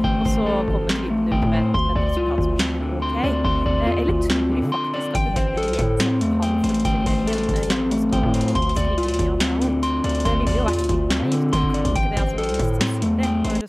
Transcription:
Already playing: clean electric guitar A3 C4 C5
0.04 808-style bass A1, clean electric guitar G5, kick
0.25 808-style bass A1, clean electric guitar C5, kick
0.46 clean electric guitar A4
0.68 808-style bass A1, kick
0.89 clean electric guitar C4, snare
1.10 clean electric guitar A3
1.32 808-style bass A1, clean electric guitar G5, kick
1.42 808-style bass A2, kick
1.53 clean electric guitar C5
1.74 808-style bass D2, clean electric guitar C6, kick
1.96 808-style bass D2, clean electric guitar D5, kick
2.17 808-style bass C2, clean electric guitar F4
2.27 808-style bass D2
2.38 808-style bass D2, kick
2.59 clean electric guitar C4, snare
2.81 clean electric guitar D3
3.02 clean electric guitar C6
3.23 808-style bass D2, clean electric guitar D5
3.44 808-style bass D2, clean electric guitar C6, kick
3.66 808-style bass D2, clean electric guitar D5, kick
3.87 808-style bass F2, clean electric guitar F4
3.98 808-style bass D2
4.08 808-style bass D2, kick
4.29 clean electric guitar C4, snare
4.51 clean electric guitar D3
4.61 808-style bass D3
4.72 clean electric guitar C6
4.94 clean electric guitar D5
5.15 808-style bass A1, clean electric guitar G5, kick, closed hi-hat
5.36 808-style bass A1, clean electric guitar C5, kick, closed hi-hat
5.57 clean electric guitar A4, closed hi-hat
5.63 closed hi-hat
5.68 808-style bass C2, closed hi-hat
5.73 closed hi-hat
5.79 808-style bass A2, kick, closed hi-hat
6.00 clean electric guitar C4, snare, closed hi-hat
6.21 808-style bass E2, clean electric guitar A3, closed hi-hat
6.42 clean electric guitar G5, closed hi-hat
6.64 808-style bass A1, clean electric guitar C5, closed hi-hat
6.69 closed hi-hat
6.74 closed hi-hat
6.80 closed hi-hat
6.85 808-style bass A1, clean electric guitar G5, kick, closed hi-hat
7.06 808-style bass A1, clean electric guitar C5, kick, open hi-hat
7.27 clean electric guitar A4, closed hi-hat
7.33 closed hi-hat
7.38 closed hi-hat
7.43 closed hi-hat
7.49 808-style bass A1, kick, closed hi-hat
7.56 closed hi-hat
7.63 closed hi-hat
7.70 clean electric guitar C4, snare, closed hi-hat
7.91 clean electric guitar A3, closed hi-hat
8.13 808-style bass A1, clean electric guitar G5, kick, closed hi-hat
8.23 808-style bass A2, kick
8.34 clean electric guitar C5, closed hi-hat
8.41 closed hi-hat
8.48 closed hi-hat
8.55 808-style bass D2, clean electric guitar C6, kick, closed hi-hat
8.62 closed hi-hat
8.69 closed hi-hat
8.76 808-style bass D2, clean electric guitar D5, kick, closed hi-hat
8.98 808-style bass C2, clean electric guitar F4, closed hi-hat
9.03 closed hi-hat
9.08 808-style bass D2, closed hi-hat
9.14 closed hi-hat
9.19 808-style bass D2, kick, closed hi-hat
9.40 clean electric guitar C4, snare, closed hi-hat
9.61 clean electric guitar D3, closed hi-hat
9.83 clean electric guitar C6, closed hi-hat
10.04 808-style bass D2, clean electric guitar D5, closed hi-hat
10.09 closed hi-hat
10.15 closed hi-hat
10.20 closed hi-hat
10.25 808-style bass D2, clean electric guitar C6, kick, closed hi-hat
10.47 808-style bass D2, clean electric guitar D5, kick, open hi-hat
10.68 808-style bass F2, clean electric guitar F4, closed hi-hat
10.73 closed hi-hat
10.79 808-style bass D2, closed hi-hat
10.84 closed hi-hat
10.89 808-style bass D2, kick, closed hi-hat
11.10 clean electric guitar C4, snare, closed hi-hat
11.21 808-style bass D3
11.32 clean electric guitar D3, closed hi-hat
11.53 808-style bass D3, clean electric guitar C6, kick, closed hi-hat
11.64 kick
11.74 clean electric guitar D5, closed hi-hat
11.85 808-style bass D2, kick, closed hi-hat
11.96 808-style bass A1, clean electric guitar G5, kick, closed hi-hat
12.17 808-style bass A1, clean electric guitar C5, kick, closed hi-hat
12.38 clean electric guitar A4, closed hi-hat
12.44 closed hi-hat
12.49 808-style bass C2, closed hi-hat
12.54 closed hi-hat
12.59 808-style bass A2, kick, closed hi-hat
12.81 clean electric guitar C4, snare, closed hi-hat
13.02 808-style bass E2, clean electric guitar A3, closed hi-hat
13.23 clean electric guitar G5, closed hi-hat
13.44 808-style bass A1, clean electric guitar C5, closed hi-hat
13.50 closed hi-hat
13.55 closed hi-hat

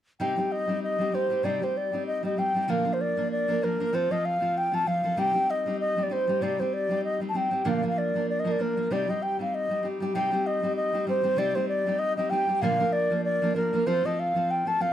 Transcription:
0.20 steel-string acoustic guitar C3 G3 C4 D#4 G4, flute G5
0.36 steel-string acoustic guitar G3 C4 D#4 G4
0.52 flute D#5
0.67 steel-string acoustic guitar G3 C4 D#4 G4
0.83 flute D#5
0.99 steel-string acoustic guitar G3 C4 D#4 G4
1.12 steel-string acoustic guitar G3 C4 D#4 G4, flute C5
1.30 steel-string acoustic guitar G3 C4 D#4 G4
1.43 steel-string acoustic guitar C3 G3 C4 D#4 G4, flute D5
1.61 steel-string acoustic guitar G3 C4 D#4 G4, flute C5
1.77 flute D5
1.92 steel-string acoustic guitar G3 C4 D#4 G4
2.07 flute D#5
2.23 steel-string acoustic guitar G3 C4 D#4 G4, flute D#5
2.37 steel-string acoustic guitar G3 C4 D#4 G4, flute G5
2.55 steel-string acoustic guitar G3 C4 D#4 G4
2.63 flute G5
2.68 steel-string acoustic guitar A#2 D3 F3 A#3 D4 A#4, flute F5
2.85 steel-string acoustic guitar F3 A#3 D4 A#4
2.93 flute C5
3.01 flute D5
3.16 steel-string acoustic guitar F3 A#3 D4 A#4
3.32 flute D5
3.48 steel-string acoustic guitar F3 A#3 D4 A#4
3.61 steel-string acoustic guitar F3 A#3 D4 A#4, flute A#4
3.79 steel-string acoustic guitar F3 A#3 D4 A#4
3.93 steel-string acoustic guitar F3 C4 F4 A4, flute C5
4.10 steel-string acoustic guitar F3 C4 F4 A4, flute D#5
4.25 flute F5
4.40 steel-string acoustic guitar F3 C4 F4 A4
4.58 flute G5
4.71 steel-string acoustic guitar F3 C4 F4 A4, flute A5
4.86 steel-string acoustic guitar F3 C4 F4 A4, flute F5
5.03 steel-string acoustic guitar F3 C4 F4 A4
5.16 steel-string acoustic guitar C3 G3 C4 D#4 G4, flute G5
5.34 steel-string acoustic guitar G3 C4 D#4 G4
5.50 flute D#5
5.66 steel-string acoustic guitar G3 C4 D#4 G4
5.80 flute D#5
5.97 steel-string acoustic guitar G3 C4 D#4 G4
6.03 flute D5
6.10 steel-string acoustic guitar G3 C4 D#4 G4, flute C5
6.27 steel-string acoustic guitar G3 C4 D#4 G4
6.41 steel-string acoustic guitar C3 G3 C4 D#4 G4, flute D5
6.58 steel-string acoustic guitar G3 C4 D#4 G4, flute C5
6.74 flute D5
6.89 steel-string acoustic guitar G3 C4 D#4 G4
7.04 flute D#5
7.20 steel-string acoustic guitar G3 C4 D#4 G4
7.29 flute A5
7.34 steel-string acoustic guitar G3 C4 D#4 G4, flute G5
7.50 steel-string acoustic guitar G3 C4 D#4 G4
7.64 steel-string acoustic guitar A#2 D3 F3 A#3 D4 A#4
7.68 flute F5
7.77 flute F5
7.83 steel-string acoustic guitar F3 A#3 D4 A#4
7.87 flute F5
7.98 flute D5
8.14 steel-string acoustic guitar F3 A#3 D4 A#4
8.30 flute D5
8.40 flute D#5
8.44 steel-string acoustic guitar F3 A#3 D4 A#4
8.52 flute D5
8.58 steel-string acoustic guitar F3 A#3 D4 A#4, flute A#4
8.77 steel-string acoustic guitar F3 A#3 D4 A#4
8.91 steel-string acoustic guitar C3 G3 C4 D#4 G4, flute D5
9.08 steel-string acoustic guitar G3 C4 D#4 G4, flute D#5
9.23 flute G5
9.39 steel-string acoustic guitar G3 C4 D#4 G4, flute F5
9.55 flute D#5
9.69 steel-string acoustic guitar G3 C4 D#4 G4
9.83 steel-string acoustic guitar G3 C4 D#4 G4
10.00 steel-string acoustic guitar G3 C4 D#4 G4
10.14 steel-string acoustic guitar C3 G3 C4 D#4 G4, flute G5
10.32 steel-string acoustic guitar G3 C4 D#4 G4
10.47 flute D#5
10.62 steel-string acoustic guitar G3 C4 D#4 G4
10.76 flute D#5
10.93 steel-string acoustic guitar G3 C4 D#4 G4
11.07 steel-string acoustic guitar G3 C4 D#4 G4, flute C5
11.23 steel-string acoustic guitar G3 C4 D#4 G4
11.36 steel-string acoustic guitar C3 G3 C4 D#4 G4, flute D5
11.55 steel-string acoustic guitar G3 C4 D#4 G4, flute C5
11.69 flute D5
11.86 steel-string acoustic guitar G3 C4 D#4 G4
11.99 flute D#5
12.17 steel-string acoustic guitar G3 C4 D#4 G4, flute D#5
12.30 steel-string acoustic guitar G3 C4 D#4 G4, flute G5
12.47 steel-string acoustic guitar G3 C4 D#4 G4
12.61 steel-string acoustic guitar A#2 D3 F3 A#3 D4 A#4, flute F5
12.78 steel-string acoustic guitar F3 A#3 D4 A#4
12.93 flute D5
13.10 steel-string acoustic guitar F3 A#3 D4 A#4
13.25 flute D5
13.42 steel-string acoustic guitar F3 A#3 D4 A#4
13.54 steel-string acoustic guitar F3 A#3 D4 A#4, flute A#4
13.73 steel-string acoustic guitar F3 A#3 D4 A#4
13.86 steel-string acoustic guitar F3 C4 F4 A4, flute C5
14.04 steel-string acoustic guitar F3 C4 F4 A4, flute D#5
14.20 flute F5
14.35 steel-string acoustic guitar F3 C4 F4 A4
14.51 flute G5
14.65 steel-string acoustic guitar F3 C4 F4 A4, flute A5
14.79 steel-string acoustic guitar F3 C4 F4 A4, flute F5

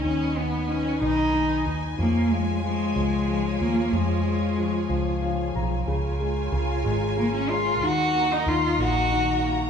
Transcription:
Already playing: string section F#3 D#5
0.04 fingered electric bass D#2, grand piano D#3, cello C#4, string section B4 G#5
0.36 grand piano D#3, cello B3
0.69 grand piano D#3, cello C#4
1.01 fingered electric bass B1, grand piano D#3, cello D#4
1.33 grand piano D#3
1.66 fingered electric bass D#2, grand piano D#3
1.98 fingered electric bass F2, grand piano F3, cello A#3, string section F4 G#4 C#5
2.31 grand piano F3, cello G#3
2.63 grand piano F3, cello G#3
2.95 fingered electric bass C#2, grand piano F3
3.28 grand piano F3
3.60 fingered electric bass D#2, grand piano F3, cello A#3
3.92 fingered electric bass F2, grand piano F3, cello G#3
4.25 grand piano F3
4.58 grand piano F3
4.89 fingered electric bass C#2, grand piano F3
5.22 grand piano F3 F5
5.55 fingered electric bass B1, grand piano F3 A#5
5.87 fingered electric bass C#2, grand piano C#3, string section F4 A#4 C#5 G#5
6.20 grand piano G#3
6.52 fingered electric bass C#2, grand piano C#3
6.84 fingered electric bass G#1, grand piano G#3
7.17 grand piano C#3, cello A#3
7.33 cello C#4
7.49 grand piano G#3, cello F4
7.81 fingered electric bass D#2, grand piano D#3, string section F#3 D#5 A#5, cello F#4
8.15 grand piano A#3
8.32 cello D#4
8.46 fingered electric bass D#2, grand piano D#3, cello F4
8.79 fingered electric bass A#1, grand piano A#3, cello F#4
9.12 grand piano D#3
9.45 grand piano A#3

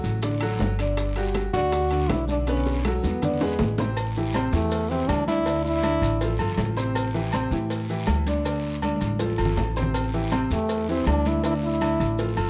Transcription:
Already playing: grand piano F#3 F#4 A4
0.04 upright bass A1, high bongo, short guiro, maracas
0.22 grand piano D3 D4 D5, high bongo, high conga, high timbale, long guiro, maracas
0.41 grand piano F#3 F#4 A4, high conga, high timbale, maracas
0.60 upright bass G1, high bongo, low bongo, high conga, low timbale, short guiro, maracas
0.79 grand piano D3 D4 D5, high bongo, high conga, high timbale, short guiro, maracas
0.97 high bongo, high conga, high timbale, long guiro, maracas
1.16 grand piano G3 F#4 G4, high bongo, high conga, high timbale, maracas
1.34 high bongo, high conga, high timbale, low timbale, short guiro, maracas
1.53 upright bass D2, grand piano D3 D4 D5, french horn F#4, high bongo, high conga, short guiro, maracas
1.72 high bongo, high conga, high timbale, long guiro, maracas
1.91 grand piano D3 D4 D5, high conga, high timbale, maracas
2.09 upright bass B1, french horn E4, high bongo, low bongo, high conga, high timbale, low timbale, short guiro, maracas
2.28 grand piano D3 D4 D5, french horn D4, high bongo, high conga, short guiro, maracas
2.47 grand piano D3 B3 B4, french horn C#4, high bongo, high conga, high timbale, long guiro, maracas
2.66 high bongo, high conga, maracas
2.85 grand piano F#3 F#4 A4, high bongo, high conga, high timbale, low timbale, short guiro, maracas
3.03 upright bass E2, french horn B3, low bongo, high conga, short guiro, maracas
3.22 grand piano D3 D4 D5, low bongo, low conga, high timbale, long guiro, maracas
3.41 grand piano G#3 G#4 B4, low bongo, low conga, high timbale, maracas
3.59 upright bass A1, low conga, low timbale, short guiro, maracas
3.78 grand piano C3 C4 C5, low bongo, low conga, low timbale, short guiro, maracas
3.97 cowbell, high conga, low agogo, long guiro, maracas
4.16 grand piano E3 E4 G4, high conga, maracas
4.34 grand piano C3 C4 C5, cowbell, high conga, low timbale, low agogo, short guiro, maracas
4.53 upright bass E2, grand piano E3 E4 G4, french horn A3, high conga, short guiro, maracas
4.71 cowbell, high conga, low agogo, long guiro, maracas
4.90 grand piano E3 E4 G4, french horn C4, high conga, maracas
5.08 upright bass D2, french horn D4, cowbell, high conga, low timbale, low agogo, short guiro, maracas
5.28 grand piano D3 D4 D5, french horn E4, cowbell, high conga, short guiro, maracas
5.46 grand piano D3 D4 D5, cowbell, high conga, low agogo, long guiro, maracas
5.65 french horn E4, high conga, maracas
5.83 grand piano D3 D4 D5, cowbell, high conga, low timbale, low agogo, short guiro, maracas
6.02 upright bass A1, low agogo, short guiro, maracas
6.21 grand piano F3 F4 A4, cowbell, high conga, long guiro, maracas
6.39 upright bass G1, grand piano F3 F4 A4, high conga, low agogo, maracas
6.58 upright bass A1, cowbell, high conga, low timbale, low agogo, short guiro, maracas
6.76 grand piano C3 C4 C5, high conga, short guiro, maracas
6.95 cowbell, high conga, low agogo, long guiro, maracas
7.14 grand piano E3 E4 G4, high conga, maracas
7.33 grand piano C3 C4 C5, cowbell, high conga, low timbale, low agogo, short guiro, maracas
7.51 upright bass A2, grand piano E3 E4 G4, high conga, short guiro, maracas
7.70 cowbell, high conga, low agogo, long guiro, maracas
7.89 grand piano E3 E4 G4, high conga, maracas
8.07 upright bass D2, cowbell, high conga, low timbale, low agogo, short guiro, maracas
8.27 grand piano D3 D4 D5, cowbell, high conga, short guiro, maracas
8.45 grand piano D3 D4 D5, cowbell, low agogo, long guiro, maracas
8.64 high conga, maracas
8.82 grand piano D3 D4 D5, cowbell, high conga, low timbale, low agogo, short guiro, maracas
8.96 high conga
9.01 upright bass A1, low agogo, short guiro, maracas
9.08 high conga
9.19 grand piano F3 F4 A4, cowbell, high conga, long guiro, maracas
9.38 upright bass G1, grand piano F3 F4 A4, low agogo, maracas
9.45 low conga
9.57 upright bass A1, cowbell, low conga, low timbale, low agogo, short guiro, maracas
9.76 grand piano C3 C4 C5, short guiro, maracas
9.82 low conga
9.94 cowbell, low agogo, long guiro, maracas
10.14 grand piano E3 E4 G4, high conga, maracas
10.32 grand piano C3 C4 C5, cowbell, high conga, low timbale, low agogo, short guiro, maracas
10.50 upright bass E2, grand piano E3 E4 G4, french horn A3, high conga, short guiro, maracas
10.69 cowbell, high conga, low agogo, long guiro, maracas
10.88 grand piano E3 E4 G4, french horn C4, high conga, maracas
11.06 upright bass D2, french horn D4, cowbell, high conga, low timbale, low agogo, short guiro, maracas
11.25 grand piano D3 D4 D5, french horn E4, cowbell, high conga, short guiro, maracas
11.44 grand piano D3 D4 D5, french horn E4, cowbell, high conga, low agogo, long guiro, maracas
11.63 french horn E4, high conga, maracas
11.81 grand piano D3 D4 D5, cowbell, high conga, low timbale, low agogo, short guiro, maracas
12.00 upright bass A1, low agogo, short guiro, maracas
12.19 grand piano F3 F4 A4, cowbell, high conga, long guiro, maracas
12.36 upright bass G1, grand piano F3 F4 A4, high conga, low agogo, maracas

